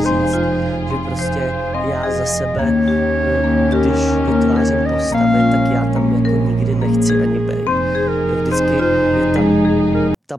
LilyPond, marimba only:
\new Staff \with { instrumentName = "Marimba" } { \time 9/8 \key f \minor \tempo 4. = 71 c'8 f'4 c'8 c''4 c'8 aes'4 | bes8 g'4 bes8 g'4 bes8 bes'4 | bes8 f'4 bes8 bes'4 bes8 aes'4 | c'8 aes'4 c'8 f'4 aes8 aes'4 | }